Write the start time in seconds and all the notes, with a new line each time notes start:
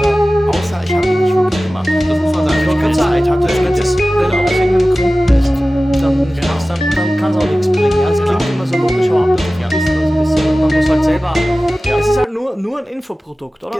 Already playing: G#4
0.04 D#2, kick, ride
0.53 F2, kick, snare, hi-hat pedal, ride
0.86 F4, ride
1.03 G#2 F#4, kick, ride
1.52 F#2, kick, snare, hi-hat pedal, ride
1.85 D#4, ride
2.00 F2, kick, ride
2.33 ride
2.49 D#2 D#4, kick, snare, hi-hat pedal, ride
2.98 C#2 F4, kick, ride
3.48 C2 F#4, kick, snare, hi-hat pedal, ride
3.81 ride
3.97 G1 G#4, kick, ride
4.33 F4
4.47 G#1, kick, snare, hi-hat pedal, ride
4.51 F#4
4.80 ride
4.96 A#1 F4, kick, ride
5.28 C#4, kick, ride
5.44 C2, hi-hat pedal
5.93 C#2, kick, ride
6.42 E2, kick, snare, hi-hat pedal, ride
6.76 ride
6.81 D4
6.91 G#2, kick, ride
6.96 D#4
7.40 G2, kick, snare, hi-hat pedal, ride
7.44 F#4
7.73 G#4, ride
7.90 F2, kick, ride
8.39 C3, kick, snare, hi-hat pedal, ride
8.72 F4, ride
8.88 A#2 F#4, kick, ride
9.05 G#2
9.21 F2
9.38 F2, kick, snare, hi-hat pedal, ride
9.70 D#4, ride
9.86 D#2, kick, ride
10.36 C#2, kick, snare, hi-hat pedal, ride
10.70 D#4, ride
10.86 C2, kick, ride
11.35 A#1 F4, kick, snare, hi-hat pedal, ride
11.68 A#1 F#4, ride
11.84 G#1 G#4, kick, ride